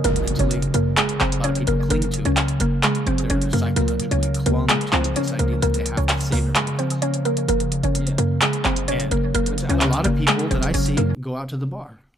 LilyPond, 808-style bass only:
\new Staff \with { instrumentName = "808-style bass" } { \clef bass \time 4/4 \key ges \lydian \tempo 4 = 129 ges,,8. ges,,8. ges,8 r8 ges,,4 ges,,8 | ges,,8. des,8. ges,,8 r8 ges,,8 ges,,8 ges,8 | des,8 des16 des,8. des,8 r8 des,8 r8 des,8 | des,8. des,8. des,8 r2 |
ges,,8. ges,,8. ges,8 r8 ges,,4 ges,,8 | ges,,8. des,8. ges,,8 r8 ges,,8 ges,,8 ges,8 | }